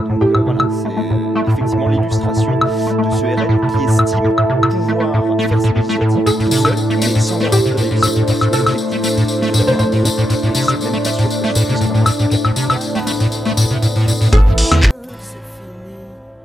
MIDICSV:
0, 0, Header, 1, 7, 480
1, 0, Start_track
1, 0, Key_signature, 0, "minor"
1, 0, Tempo, 504202
1, 200, Time_signature, 4, 2, 24, 8
1, 14192, End_track
2, 0, Start_track
2, 0, Title_t, "Ambient pad"
2, 0, Program_c, 0, 92
2, 0, Note_on_c, 0, 64, 78
2, 0, Note_on_c, 0, 69, 77
2, 0, Note_on_c, 0, 81, 93
2, 6340, Note_on_c, 0, 72, 88
2, 6363, Note_off_c, 0, 81, 0
2, 13640, Note_off_c, 0, 64, 0
2, 13641, Note_off_c, 0, 69, 0
2, 13666, Note_off_c, 0, 72, 0
2, 14192, End_track
3, 0, Start_track
3, 0, Title_t, "Synth pluck"
3, 0, Program_c, 1, 84
3, 201, Note_on_c, 1, 67, 89
3, 681, Note_off_c, 1, 67, 0
3, 5963, Note_on_c, 1, 69, 88
3, 6637, Note_off_c, 1, 69, 0
3, 7161, Note_on_c, 1, 67, 88
3, 7836, Note_off_c, 1, 67, 0
3, 8121, Note_on_c, 1, 69, 91
3, 8286, Note_off_c, 1, 69, 0
3, 9210, Note_on_c, 1, 72, 89
3, 9281, Note_off_c, 1, 72, 0
3, 9320, Note_on_c, 1, 72, 75
3, 9403, Note_off_c, 1, 72, 0
3, 13638, Note_on_c, 1, 69, 94
3, 14192, Note_off_c, 1, 69, 0
3, 14192, End_track
4, 0, Start_track
4, 0, Title_t, "Analog synth pad"
4, 0, Program_c, 2, 89
4, 0, Note_on_c, 2, 45, 82
4, 0, Note_on_c, 2, 57, 75
4, 0, Note_on_c, 2, 64, 89
4, 5921, Note_off_c, 2, 64, 0
4, 5962, Note_on_c, 2, 62, 89
4, 13601, Note_off_c, 2, 45, 0
4, 13602, Note_off_c, 2, 57, 0
4, 13603, Note_off_c, 2, 62, 0
4, 13641, Note_on_c, 2, 52, 85
4, 13641, Note_on_c, 2, 57, 79
4, 13642, Note_on_c, 2, 64, 89
4, 14192, Note_off_c, 2, 52, 0
4, 14192, Note_off_c, 2, 57, 0
4, 14192, Note_off_c, 2, 64, 0
4, 14192, End_track
5, 0, Start_track
5, 0, Title_t, "Acid bass"
5, 0, Program_c, 3, 38
5, 90, Note_on_c, 3, 45, 76
5, 151, Note_off_c, 3, 45, 0
5, 202, Note_on_c, 3, 45, 79
5, 244, Note_off_c, 3, 45, 0
5, 331, Note_on_c, 3, 45, 75
5, 391, Note_off_c, 3, 45, 0
5, 440, Note_on_c, 3, 48, 70
5, 547, Note_off_c, 3, 48, 0
5, 570, Note_on_c, 3, 48, 69
5, 631, Note_off_c, 3, 48, 0
5, 810, Note_on_c, 3, 57, 76
5, 846, Note_off_c, 3, 57, 0
5, 921, Note_on_c, 3, 57, 79
5, 963, Note_off_c, 3, 57, 0
5, 1050, Note_on_c, 3, 45, 74
5, 1111, Note_off_c, 3, 45, 0
5, 1289, Note_on_c, 3, 57, 98
5, 1350, Note_off_c, 3, 57, 0
5, 1401, Note_on_c, 3, 45, 99
5, 1472, Note_off_c, 3, 45, 0
5, 1531, Note_on_c, 3, 48, 75
5, 1591, Note_off_c, 3, 48, 0
5, 1641, Note_on_c, 3, 45, 80
5, 1683, Note_off_c, 3, 45, 0
5, 1770, Note_on_c, 3, 45, 75
5, 1861, Note_off_c, 3, 45, 0
5, 1881, Note_on_c, 3, 45, 76
5, 1923, Note_off_c, 3, 45, 0
5, 2011, Note_on_c, 3, 45, 75
5, 2071, Note_off_c, 3, 45, 0
5, 2122, Note_on_c, 3, 45, 76
5, 2164, Note_off_c, 3, 45, 0
5, 2251, Note_on_c, 3, 45, 73
5, 2311, Note_off_c, 3, 45, 0
5, 2360, Note_on_c, 3, 48, 74
5, 2467, Note_off_c, 3, 48, 0
5, 2490, Note_on_c, 3, 48, 76
5, 2551, Note_off_c, 3, 48, 0
5, 2729, Note_on_c, 3, 57, 77
5, 2766, Note_off_c, 3, 57, 0
5, 2841, Note_on_c, 3, 57, 76
5, 2883, Note_off_c, 3, 57, 0
5, 2969, Note_on_c, 3, 45, 73
5, 3030, Note_off_c, 3, 45, 0
5, 3211, Note_on_c, 3, 57, 98
5, 3271, Note_off_c, 3, 57, 0
5, 3321, Note_on_c, 3, 45, 100
5, 3392, Note_off_c, 3, 45, 0
5, 3450, Note_on_c, 3, 48, 72
5, 3511, Note_off_c, 3, 48, 0
5, 3560, Note_on_c, 3, 45, 77
5, 3603, Note_off_c, 3, 45, 0
5, 3690, Note_on_c, 3, 45, 73
5, 3781, Note_off_c, 3, 45, 0
5, 3800, Note_on_c, 3, 45, 76
5, 3843, Note_off_c, 3, 45, 0
5, 3929, Note_on_c, 3, 45, 73
5, 3990, Note_off_c, 3, 45, 0
5, 4040, Note_on_c, 3, 45, 80
5, 4083, Note_off_c, 3, 45, 0
5, 4170, Note_on_c, 3, 45, 75
5, 4231, Note_off_c, 3, 45, 0
5, 4280, Note_on_c, 3, 48, 71
5, 4386, Note_off_c, 3, 48, 0
5, 4409, Note_on_c, 3, 48, 71
5, 4470, Note_off_c, 3, 48, 0
5, 4650, Note_on_c, 3, 57, 81
5, 4686, Note_off_c, 3, 57, 0
5, 4761, Note_on_c, 3, 57, 75
5, 4803, Note_off_c, 3, 57, 0
5, 4890, Note_on_c, 3, 45, 74
5, 4951, Note_off_c, 3, 45, 0
5, 5130, Note_on_c, 3, 57, 97
5, 5191, Note_off_c, 3, 57, 0
5, 5241, Note_on_c, 3, 45, 78
5, 5312, Note_off_c, 3, 45, 0
5, 5369, Note_on_c, 3, 45, 97
5, 5430, Note_off_c, 3, 45, 0
5, 5482, Note_on_c, 3, 45, 82
5, 5524, Note_off_c, 3, 45, 0
5, 5610, Note_on_c, 3, 57, 96
5, 5671, Note_off_c, 3, 57, 0
5, 5721, Note_on_c, 3, 45, 72
5, 5850, Note_on_c, 3, 60, 100
5, 5864, Note_off_c, 3, 45, 0
5, 5886, Note_off_c, 3, 60, 0
5, 5961, Note_on_c, 3, 45, 80
5, 6003, Note_off_c, 3, 45, 0
5, 6090, Note_on_c, 3, 45, 73
5, 6151, Note_off_c, 3, 45, 0
5, 6201, Note_on_c, 3, 48, 74
5, 6307, Note_off_c, 3, 48, 0
5, 6330, Note_on_c, 3, 48, 76
5, 6391, Note_off_c, 3, 48, 0
5, 6570, Note_on_c, 3, 57, 78
5, 6606, Note_off_c, 3, 57, 0
5, 6680, Note_on_c, 3, 57, 73
5, 6723, Note_off_c, 3, 57, 0
5, 6811, Note_on_c, 3, 45, 75
5, 6871, Note_off_c, 3, 45, 0
5, 7050, Note_on_c, 3, 57, 94
5, 7110, Note_off_c, 3, 57, 0
5, 7161, Note_on_c, 3, 45, 102
5, 7232, Note_off_c, 3, 45, 0
5, 7289, Note_on_c, 3, 48, 75
5, 7350, Note_off_c, 3, 48, 0
5, 7400, Note_on_c, 3, 45, 78
5, 7443, Note_off_c, 3, 45, 0
5, 7530, Note_on_c, 3, 45, 74
5, 7621, Note_off_c, 3, 45, 0
5, 7641, Note_on_c, 3, 45, 73
5, 7683, Note_off_c, 3, 45, 0
5, 7769, Note_on_c, 3, 45, 72
5, 7830, Note_off_c, 3, 45, 0
5, 7881, Note_on_c, 3, 45, 78
5, 7923, Note_off_c, 3, 45, 0
5, 8010, Note_on_c, 3, 45, 72
5, 8071, Note_off_c, 3, 45, 0
5, 8122, Note_on_c, 3, 48, 69
5, 8227, Note_off_c, 3, 48, 0
5, 8252, Note_on_c, 3, 48, 74
5, 8312, Note_off_c, 3, 48, 0
5, 8492, Note_on_c, 3, 57, 78
5, 8527, Note_off_c, 3, 57, 0
5, 8603, Note_on_c, 3, 57, 75
5, 8644, Note_off_c, 3, 57, 0
5, 8731, Note_on_c, 3, 45, 76
5, 8791, Note_off_c, 3, 45, 0
5, 8970, Note_on_c, 3, 57, 92
5, 9031, Note_off_c, 3, 57, 0
5, 9082, Note_on_c, 3, 45, 98
5, 9152, Note_off_c, 3, 45, 0
5, 9211, Note_on_c, 3, 48, 75
5, 9271, Note_off_c, 3, 48, 0
5, 9321, Note_on_c, 3, 45, 80
5, 9363, Note_off_c, 3, 45, 0
5, 9450, Note_on_c, 3, 45, 72
5, 9541, Note_off_c, 3, 45, 0
5, 9562, Note_on_c, 3, 45, 73
5, 9604, Note_off_c, 3, 45, 0
5, 9691, Note_on_c, 3, 45, 75
5, 9751, Note_off_c, 3, 45, 0
5, 9802, Note_on_c, 3, 45, 80
5, 9843, Note_off_c, 3, 45, 0
5, 9931, Note_on_c, 3, 45, 76
5, 9991, Note_off_c, 3, 45, 0
5, 10041, Note_on_c, 3, 48, 72
5, 10147, Note_off_c, 3, 48, 0
5, 10170, Note_on_c, 3, 48, 72
5, 10231, Note_off_c, 3, 48, 0
5, 10409, Note_on_c, 3, 57, 78
5, 10446, Note_off_c, 3, 57, 0
5, 10521, Note_on_c, 3, 57, 77
5, 10563, Note_off_c, 3, 57, 0
5, 10650, Note_on_c, 3, 45, 79
5, 10711, Note_off_c, 3, 45, 0
5, 10890, Note_on_c, 3, 57, 100
5, 10951, Note_off_c, 3, 57, 0
5, 11001, Note_on_c, 3, 45, 101
5, 11071, Note_off_c, 3, 45, 0
5, 11130, Note_on_c, 3, 48, 72
5, 11191, Note_off_c, 3, 48, 0
5, 11240, Note_on_c, 3, 45, 79
5, 11283, Note_off_c, 3, 45, 0
5, 11369, Note_on_c, 3, 45, 72
5, 11461, Note_off_c, 3, 45, 0
5, 11481, Note_on_c, 3, 45, 73
5, 11523, Note_off_c, 3, 45, 0
5, 11610, Note_on_c, 3, 45, 74
5, 11671, Note_off_c, 3, 45, 0
5, 11722, Note_on_c, 3, 45, 81
5, 11764, Note_off_c, 3, 45, 0
5, 11850, Note_on_c, 3, 45, 72
5, 11911, Note_off_c, 3, 45, 0
5, 11960, Note_on_c, 3, 48, 75
5, 12067, Note_off_c, 3, 48, 0
5, 12089, Note_on_c, 3, 48, 74
5, 12150, Note_off_c, 3, 48, 0
5, 12329, Note_on_c, 3, 57, 75
5, 12366, Note_off_c, 3, 57, 0
5, 12439, Note_on_c, 3, 57, 76
5, 12482, Note_off_c, 3, 57, 0
5, 12569, Note_on_c, 3, 45, 72
5, 12630, Note_off_c, 3, 45, 0
5, 12809, Note_on_c, 3, 57, 96
5, 12870, Note_off_c, 3, 57, 0
5, 12921, Note_on_c, 3, 45, 106
5, 12991, Note_off_c, 3, 45, 0
5, 13048, Note_on_c, 3, 48, 71
5, 13110, Note_off_c, 3, 48, 0
5, 13159, Note_on_c, 3, 45, 78
5, 13202, Note_off_c, 3, 45, 0
5, 13288, Note_on_c, 3, 45, 74
5, 13380, Note_off_c, 3, 45, 0
5, 13398, Note_on_c, 3, 45, 75
5, 13442, Note_off_c, 3, 45, 0
5, 13527, Note_on_c, 3, 45, 72
5, 13589, Note_off_c, 3, 45, 0
5, 13638, Note_on_c, 3, 45, 98
5, 13710, Note_off_c, 3, 45, 0
5, 13768, Note_on_c, 3, 43, 75
5, 13830, Note_off_c, 3, 43, 0
5, 14007, Note_on_c, 3, 50, 105
5, 14100, Note_off_c, 3, 50, 0
5, 14119, Note_on_c, 3, 45, 84
5, 14191, Note_off_c, 3, 45, 0
5, 14192, End_track
6, 0, Start_track
6, 0, Title_t, "Analog synth bass"
6, 0, Program_c, 4, 38
6, 13639, Note_on_c, 4, 33, 99
6, 13935, Note_off_c, 4, 33, 0
6, 14008, Note_on_c, 4, 40, 86
6, 14156, Note_off_c, 4, 40, 0
6, 14192, End_track
7, 0, Start_track
7, 0, Title_t, "Drums"
7, 329, Note_on_c, 9, 76, 57
7, 424, Note_off_c, 9, 76, 0
7, 570, Note_on_c, 9, 76, 72
7, 665, Note_off_c, 9, 76, 0
7, 2489, Note_on_c, 9, 76, 74
7, 2584, Note_off_c, 9, 76, 0
7, 3799, Note_on_c, 9, 76, 73
7, 3894, Note_off_c, 9, 76, 0
7, 4168, Note_on_c, 9, 76, 59
7, 4264, Note_off_c, 9, 76, 0
7, 4408, Note_on_c, 9, 76, 76
7, 4503, Note_off_c, 9, 76, 0
7, 5965, Note_on_c, 9, 54, 54
7, 6060, Note_off_c, 9, 54, 0
7, 6096, Note_on_c, 9, 54, 24
7, 6191, Note_off_c, 9, 54, 0
7, 6199, Note_on_c, 9, 54, 88
7, 6295, Note_off_c, 9, 54, 0
7, 6329, Note_on_c, 9, 76, 77
7, 6333, Note_on_c, 9, 54, 39
7, 6424, Note_off_c, 9, 76, 0
7, 6429, Note_off_c, 9, 54, 0
7, 6444, Note_on_c, 9, 54, 52
7, 6540, Note_off_c, 9, 54, 0
7, 6573, Note_on_c, 9, 54, 23
7, 6669, Note_off_c, 9, 54, 0
7, 6679, Note_on_c, 9, 54, 80
7, 6774, Note_off_c, 9, 54, 0
7, 6808, Note_on_c, 9, 54, 36
7, 6903, Note_off_c, 9, 54, 0
7, 6921, Note_on_c, 9, 54, 50
7, 7016, Note_off_c, 9, 54, 0
7, 7044, Note_on_c, 9, 54, 22
7, 7139, Note_off_c, 9, 54, 0
7, 7161, Note_on_c, 9, 54, 97
7, 7256, Note_off_c, 9, 54, 0
7, 7294, Note_on_c, 9, 54, 37
7, 7389, Note_off_c, 9, 54, 0
7, 7400, Note_on_c, 9, 54, 48
7, 7495, Note_off_c, 9, 54, 0
7, 7529, Note_on_c, 9, 54, 23
7, 7625, Note_off_c, 9, 54, 0
7, 7641, Note_on_c, 9, 76, 77
7, 7647, Note_on_c, 9, 54, 88
7, 7736, Note_off_c, 9, 76, 0
7, 7743, Note_off_c, 9, 54, 0
7, 7766, Note_on_c, 9, 54, 36
7, 7861, Note_off_c, 9, 54, 0
7, 7879, Note_on_c, 9, 54, 48
7, 7974, Note_off_c, 9, 54, 0
7, 8010, Note_on_c, 9, 54, 24
7, 8010, Note_on_c, 9, 76, 60
7, 8105, Note_off_c, 9, 54, 0
7, 8105, Note_off_c, 9, 76, 0
7, 8119, Note_on_c, 9, 54, 77
7, 8214, Note_off_c, 9, 54, 0
7, 8249, Note_on_c, 9, 76, 79
7, 8250, Note_on_c, 9, 54, 37
7, 8344, Note_off_c, 9, 76, 0
7, 8345, Note_off_c, 9, 54, 0
7, 8358, Note_on_c, 9, 54, 50
7, 8453, Note_off_c, 9, 54, 0
7, 8484, Note_on_c, 9, 54, 25
7, 8580, Note_off_c, 9, 54, 0
7, 8604, Note_on_c, 9, 54, 79
7, 8699, Note_off_c, 9, 54, 0
7, 8734, Note_on_c, 9, 54, 36
7, 8829, Note_off_c, 9, 54, 0
7, 8837, Note_on_c, 9, 54, 52
7, 8932, Note_off_c, 9, 54, 0
7, 8973, Note_on_c, 9, 54, 24
7, 9069, Note_off_c, 9, 54, 0
7, 9081, Note_on_c, 9, 54, 76
7, 9176, Note_off_c, 9, 54, 0
7, 9216, Note_on_c, 9, 54, 37
7, 9311, Note_off_c, 9, 54, 0
7, 9321, Note_on_c, 9, 54, 43
7, 9416, Note_off_c, 9, 54, 0
7, 9444, Note_on_c, 9, 54, 24
7, 9539, Note_off_c, 9, 54, 0
7, 9570, Note_on_c, 9, 54, 88
7, 9665, Note_off_c, 9, 54, 0
7, 9696, Note_on_c, 9, 54, 33
7, 9791, Note_off_c, 9, 54, 0
7, 9805, Note_on_c, 9, 54, 44
7, 9900, Note_off_c, 9, 54, 0
7, 9930, Note_on_c, 9, 54, 25
7, 10025, Note_off_c, 9, 54, 0
7, 10041, Note_on_c, 9, 54, 79
7, 10136, Note_off_c, 9, 54, 0
7, 10170, Note_on_c, 9, 76, 78
7, 10175, Note_on_c, 9, 54, 38
7, 10265, Note_off_c, 9, 76, 0
7, 10270, Note_off_c, 9, 54, 0
7, 10288, Note_on_c, 9, 54, 50
7, 10383, Note_off_c, 9, 54, 0
7, 10410, Note_on_c, 9, 54, 26
7, 10505, Note_off_c, 9, 54, 0
7, 10516, Note_on_c, 9, 54, 76
7, 10611, Note_off_c, 9, 54, 0
7, 10649, Note_on_c, 9, 54, 34
7, 10744, Note_off_c, 9, 54, 0
7, 10762, Note_on_c, 9, 54, 47
7, 10857, Note_off_c, 9, 54, 0
7, 10887, Note_on_c, 9, 54, 23
7, 10982, Note_off_c, 9, 54, 0
7, 10997, Note_on_c, 9, 54, 88
7, 11092, Note_off_c, 9, 54, 0
7, 11134, Note_on_c, 9, 54, 34
7, 11229, Note_off_c, 9, 54, 0
7, 11246, Note_on_c, 9, 54, 47
7, 11341, Note_off_c, 9, 54, 0
7, 11373, Note_on_c, 9, 54, 22
7, 11468, Note_off_c, 9, 54, 0
7, 11481, Note_on_c, 9, 76, 74
7, 11482, Note_on_c, 9, 54, 75
7, 11576, Note_off_c, 9, 76, 0
7, 11578, Note_off_c, 9, 54, 0
7, 11606, Note_on_c, 9, 54, 36
7, 11701, Note_off_c, 9, 54, 0
7, 11722, Note_on_c, 9, 54, 46
7, 11817, Note_off_c, 9, 54, 0
7, 11849, Note_on_c, 9, 76, 56
7, 11855, Note_on_c, 9, 54, 22
7, 11944, Note_off_c, 9, 76, 0
7, 11951, Note_off_c, 9, 54, 0
7, 11958, Note_on_c, 9, 54, 76
7, 12053, Note_off_c, 9, 54, 0
7, 12089, Note_on_c, 9, 76, 76
7, 12093, Note_on_c, 9, 54, 34
7, 12184, Note_off_c, 9, 76, 0
7, 12188, Note_off_c, 9, 54, 0
7, 12194, Note_on_c, 9, 54, 46
7, 12289, Note_off_c, 9, 54, 0
7, 12330, Note_on_c, 9, 54, 23
7, 12426, Note_off_c, 9, 54, 0
7, 12441, Note_on_c, 9, 54, 72
7, 12537, Note_off_c, 9, 54, 0
7, 12568, Note_on_c, 9, 54, 38
7, 12663, Note_off_c, 9, 54, 0
7, 12679, Note_on_c, 9, 54, 48
7, 12774, Note_off_c, 9, 54, 0
7, 12807, Note_on_c, 9, 54, 26
7, 12902, Note_off_c, 9, 54, 0
7, 12921, Note_on_c, 9, 54, 87
7, 13016, Note_off_c, 9, 54, 0
7, 13043, Note_on_c, 9, 54, 36
7, 13138, Note_off_c, 9, 54, 0
7, 13161, Note_on_c, 9, 54, 49
7, 13256, Note_off_c, 9, 54, 0
7, 13286, Note_on_c, 9, 54, 26
7, 13381, Note_off_c, 9, 54, 0
7, 13404, Note_on_c, 9, 54, 88
7, 13499, Note_off_c, 9, 54, 0
7, 13532, Note_on_c, 9, 54, 39
7, 13627, Note_off_c, 9, 54, 0
7, 13639, Note_on_c, 9, 42, 67
7, 13640, Note_on_c, 9, 36, 123
7, 13735, Note_off_c, 9, 36, 0
7, 13735, Note_off_c, 9, 42, 0
7, 13879, Note_on_c, 9, 46, 109
7, 13880, Note_on_c, 9, 38, 55
7, 13880, Note_on_c, 9, 42, 72
7, 13974, Note_off_c, 9, 46, 0
7, 13975, Note_off_c, 9, 38, 0
7, 13975, Note_off_c, 9, 42, 0
7, 14009, Note_on_c, 9, 38, 59
7, 14009, Note_on_c, 9, 76, 80
7, 14104, Note_off_c, 9, 38, 0
7, 14104, Note_off_c, 9, 76, 0
7, 14117, Note_on_c, 9, 39, 127
7, 14119, Note_on_c, 9, 38, 122
7, 14119, Note_on_c, 9, 42, 88
7, 14120, Note_on_c, 9, 36, 122
7, 14192, Note_off_c, 9, 36, 0
7, 14192, Note_off_c, 9, 38, 0
7, 14192, Note_off_c, 9, 39, 0
7, 14192, Note_off_c, 9, 42, 0
7, 14192, End_track
0, 0, End_of_file